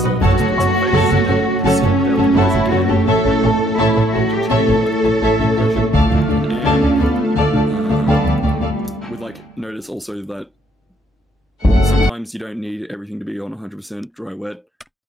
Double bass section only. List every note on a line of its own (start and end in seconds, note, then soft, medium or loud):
0.04 0.12 B1 medium
0.22 0.30 F#1 medium
0.40 0.47 F#1 soft
0.58 0.65 F#1 soft
0.94 1.01 F#1 medium
1.12 1.19 F#1 soft
1.29 1.36 F#1 medium
1.65 1.72 F#1 medium
1.82 1.90 F#1 soft
2.18 2.25 F#1 soft
2.36 2.43 F#1 medium
2.54 2.61 F#1 soft
2.73 2.80 F#1 soft
2.90 2.97 F#1 soft
3.07 3.14 A1 medium
3.25 3.32 A1 soft
3.43 3.50 A1 soft
3.79 3.86 A1 medium
3.96 4.04 A1 soft
4.14 4.22 A1 soft
4.50 4.58 A1 medium
4.68 4.75 A1 soft
5.04 5.11 A1 soft
5.22 5.29 A1 medium
5.40 5.47 A1 soft
5.58 5.65 A1 soft
5.76 5.83 A1 soft
5.94 6.01 D2 medium
6.11 6.19 D2 soft
6.29 6.36 D2 soft
6.65 6.72 D2 soft
6.83 6.90 D2 soft
7.01 7.08 D2 soft
7.37 7.44 D2 soft
7.54 7.61 D2 soft
7.90 7.97 D2 soft
8.07 8.14 D2 medium
8.25 8.32 D2 soft
8.43 8.50 D2 soft
8.61 8.68 D2 soft
11.65 12.10 F#1 medium